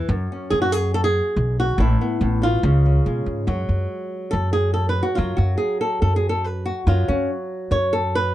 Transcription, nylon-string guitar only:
0.09 1.76 F#2 medium
0.32 1.80 C#4 soft
0.50 0.61 G#4 loud
0.62 0.72 F#4 loud
0.72 0.94 G#4 loud
0.94 1.04 A4 loud
1.04 1.57 G#4 loud
1.60 1.80 F#4 loud
1.79 2.20 A2 medium
1.79 2.64 E4 medium
2.01 2.62 B3 soft
2.21 2.42 A2 medium
2.42 2.63 B2 medium
2.42 3.49 F4 medium
2.64 3.46 C#3 medium
2.86 3.46 C#4 soft
3.06 5.18 G#3 medium
3.47 5.17 F#3 medium
3.47 5.02 F#4 soft
4.31 4.52 A4 medium
4.53 4.73 G#4 loud
4.74 4.89 A4 medium
4.89 5.03 B4 medium
5.03 5.17 F#4 medium
5.15 6.87 F#3 medium
5.15 5.38 F4 medium
5.37 5.57 F#4 medium
5.58 5.80 G#4 medium
5.81 6.01 A4 medium
6.02 6.16 A4 medium
6.16 6.29 G#4 medium
6.29 6.44 A4 medium
6.44 6.66 B4 loud
6.65 6.87 F#4 medium
6.87 8.35 F#3 medium
6.87 7.08 F4 medium
7.08 7.30 C#4 medium
7.72 7.93 C#5 medium
7.93 8.14 A4 loud
8.15 8.35 B4 loud

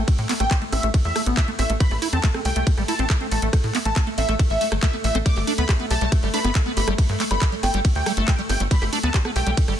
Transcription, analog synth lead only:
0.40 0.55 G5 loud
0.73 0.87 E5 loud
1.05 1.19 E5 loud
1.37 1.47 E5 medium
1.59 1.69 E5 medium
1.80 1.95 B5 loud
2.13 2.27 A5 loud
2.45 2.65 G5 loud
2.88 3.08 A5 loud
3.31 3.41 A5 medium
3.85 4.00 A5 loud
4.18 4.32 E5 loud
4.50 4.65 E5 medium
4.83 4.92 E5 medium
5.04 5.14 E5 medium
5.26 5.40 D6 loud
5.58 5.73 B5 medium
5.90 6.10 A5 loud
6.34 6.53 B5 loud
6.77 6.87 B5 medium
7.31 7.45 B5 medium
7.63 7.78 G5 loud
7.95 8.10 G5 medium
8.28 8.38 G5 medium
8.49 8.59 G5 medium
8.71 8.86 B5 loud
9.03 9.18 A5 loud
9.36 9.55 G5 loud

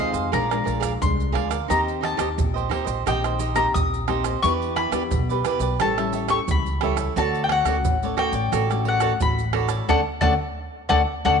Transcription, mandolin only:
0.00 0.30 F5 medium
0.33 0.98 A#5 medium
1.02 1.66 C6 medium
1.70 1.79 A#5 medium
2.05 2.69 A5 medium
3.08 3.55 G5 medium
3.56 3.73 A#5 medium
3.74 4.39 D#6 medium
4.42 4.52 C#6 loud
4.76 5.41 B5 medium
5.81 6.30 A5 medium
6.30 6.48 C#6 medium
6.51 7.18 B5 medium
7.18 7.43 A5 loud
7.44 7.51 G5 medium
7.52 8.15 F#5 loud
8.19 8.88 G5 loud
8.88 9.22 F#5 medium
9.22 9.86 B5 medium
9.89 10.00 D5 medium
9.89 10.00 F#5 medium
9.89 10.00 A5 medium
10.21 10.33 D5 loud
10.21 10.33 F#5 medium
10.21 10.33 A5 medium
10.89 11.01 D5 medium
10.89 11.01 F#5 medium
10.89 11.01 A5 medium
11.25 11.36 D5 medium
11.25 11.36 F#5 loud
11.25 11.36 A5 medium

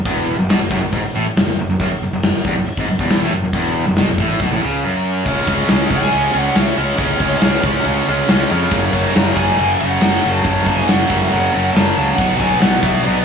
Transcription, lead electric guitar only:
5.96 6.37 G#5 loud
6.38 6.59 F#5 medium
6.58 6.78 E5 loud
6.79 7.61 C#5 medium
9.36 9.79 G#5 medium
9.79 10.33 F#5 medium
10.33 10.76 A5 medium
10.76 10.87 G#5 medium
10.87 11.22 F#5 medium
11.18 11.31 E5 medium
11.27 11.70 F#5 medium
11.73 12.14 A5 loud
12.16 12.37 F#5 loud
12.38 12.59 G#5 loud
12.60 12.84 F#5 medium
12.80 13.02 E5 medium
13.02 13.23 D5 loud

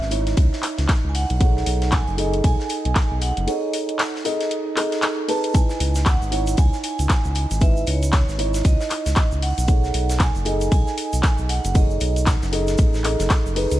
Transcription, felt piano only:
0.10 1.38 D#4 medium
0.10 1.38 E4 medium
0.10 1.39 C#5 medium
1.40 2.15 D#4 medium
1.40 2.16 G#4 medium
1.40 2.16 A4 medium
1.40 2.16 C#5 medium
2.17 3.45 D#4 medium
2.17 3.45 G#4 medium
2.17 3.45 A4 medium
2.17 3.45 D#5 loud
3.47 4.22 D#4 medium
3.47 4.23 G#4 medium
3.47 4.23 A4 medium
3.47 4.23 C#5 medium
4.25 4.75 D#4 medium
4.25 4.75 G#4 medium
4.25 4.75 A4 medium
4.25 4.75 D#5 loud
4.76 5.26 D#4 medium
4.76 5.26 G#4 medium
4.76 5.26 A4 medium
4.76 5.26 D#5 medium
5.28 5.52 D#4 loud
5.28 5.52 G#4 medium
5.28 5.52 A4 medium
5.28 5.52 B4 loud
5.54 6.29 D#4 medium
5.54 6.30 E4 medium
6.31 7.58 D#4 medium
6.31 7.59 E4 medium
6.31 7.59 C#5 loud
7.61 8.36 D#4 medium
7.61 8.36 E4 medium
7.61 8.37 B4 medium
8.38 9.65 D#4 medium
8.38 9.66 E4 medium
8.38 9.66 C#5 loud
9.67 10.43 D#4 medium
9.67 10.43 G#4 medium
9.67 10.44 A4 medium
9.67 10.44 C#5 medium
10.45 11.72 D#4 medium
10.45 11.73 G#4 medium
10.45 11.73 A4 medium
10.45 11.73 D#5 loud
11.74 12.50 D#4 medium
11.74 12.50 G#4 medium
11.74 12.50 A4 medium
11.74 12.51 C#5 medium
12.52 13.02 D#4 medium
12.52 13.02 G#4 medium
12.52 13.02 A4 medium
12.52 13.03 D#5 loud
13.04 13.53 D#4 medium
13.04 13.54 G#4 medium
13.04 13.54 A4 medium
13.04 13.54 D#5 medium
13.56 13.79 D#4 loud
13.56 13.79 G#4 medium
13.56 13.79 A4 medium
13.56 13.79 B4 loud

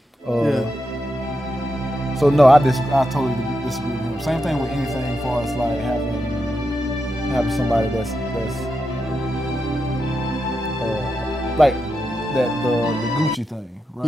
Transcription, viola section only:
0.23 0.69 A3 soft
0.23 1.19 C4 soft
0.72 1.23 G3 soft
1.23 1.74 F3 soft
1.23 3.15 C4 soft
1.75 2.22 E3 soft
2.23 2.71 E3 soft
2.72 3.19 F3 soft
3.18 3.66 G3 soft
3.18 4.15 E4 soft
3.67 4.16 E3 soft
4.15 5.14 D3 soft
4.15 8.07 D4 soft
5.15 6.11 D3 soft
6.14 6.61 F3 soft
6.61 8.06 G3 soft
8.07 9.01 G3 soft
8.07 9.01 C4 soft
9.04 9.96 E3 soft
9.04 9.51 E4 soft
9.51 9.99 D4 soft
9.98 10.93 E3 soft
9.98 10.94 C4 soft
10.96 11.90 G3 soft
10.96 11.92 E4 soft
11.93 12.38 A3 soft
11.93 13.35 D4 soft
12.40 12.85 F3 soft
12.85 13.35 E3 soft

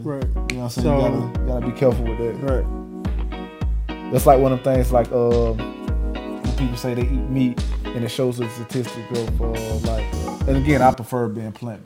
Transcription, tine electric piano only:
0.36 0.50 F#3 medium
0.36 0.50 A#3 medium
0.36 0.50 D#4 medium
0.36 0.50 F#4 loud
1.06 1.32 F#3 medium
1.06 1.32 A#3 medium
1.06 1.32 D#4 medium
1.06 1.32 F#4 medium
1.34 1.60 F#3 medium
1.34 1.60 A#3 medium
1.34 1.60 D#4 medium
1.34 1.60 A#4 medium
1.62 2.59 F#3 medium
1.62 2.60 A#3 medium
1.62 2.60 D#4 medium
1.62 2.60 F#4 medium
2.62 3.30 F#3 medium
2.62 3.30 A#3 medium
2.62 3.30 D#4 medium
2.62 3.31 F#4 medium
3.33 3.42 F#3 medium
3.33 3.43 A#3 medium
3.33 3.43 D#4 medium
3.33 3.43 F#4 medium
3.90 4.45 F#3 medium
3.90 4.45 A#3 medium
3.90 4.45 D#4 medium
3.90 4.45 F#4 medium
4.89 5.03 G#3 medium
4.89 5.03 B3 medium
4.89 5.03 D#4 medium
4.89 5.03 F#4 loud
5.59 5.84 G#3 medium
5.59 5.84 B3 medium
5.59 5.85 D#4 medium
5.59 5.85 F#4 medium
5.87 6.13 G#3 medium
5.87 6.13 B3 medium
5.87 6.13 D#4 medium
5.87 6.13 A#4 medium
6.16 6.71 G#3 medium
6.16 6.71 B3 medium
6.16 6.71 D#4 medium
6.16 6.72 F#4 medium
7.15 7.82 G#3 medium
7.15 7.83 B3 medium
7.15 7.83 D#4 medium
7.15 7.83 G#4 medium
7.85 7.95 G#3 medium
7.85 7.95 B3 medium
7.85 7.95 D#4 medium
7.85 7.96 G#4 medium
9.42 9.56 F#3 medium
9.42 9.56 A#3 medium
9.42 9.56 D#4 medium
9.42 9.56 F#4 loud
10.12 10.37 F#3 medium
10.12 10.38 A#3 medium
10.12 10.38 D#4 medium
10.12 10.38 F#4 medium
10.40 10.66 F#3 medium
10.40 10.66 A#3 medium
10.40 10.66 D#4 medium
10.40 10.66 A#4 loud
10.68 10.94 F#3 medium
10.68 10.94 A#3 medium
10.68 10.94 D#4 medium
10.68 10.94 F#4 loud

